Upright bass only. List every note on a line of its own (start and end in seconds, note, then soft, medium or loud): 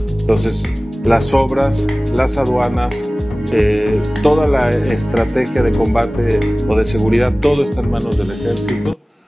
0.08 0.69 G#1 medium
1.04 1.24 F#1 medium
1.33 1.44 G#1 medium
1.61 2.25 G#1 medium
2.34 2.96 G#1 medium
3.30 3.50 F#1 medium
3.59 3.70 G#1 loud
3.88 4.51 G#1 medium
4.61 5.22 G#1 medium
5.57 5.77 F#1 medium
5.86 5.96 G#1 medium
6.14 6.77 G#1 medium
6.87 7.28 G#1 medium
7.27 7.38 G#2 medium
7.44 7.51 F#1 medium
7.83 7.94 F#1 loud
8.12 8.23 G#1 medium
8.40 8.93 G#1 medium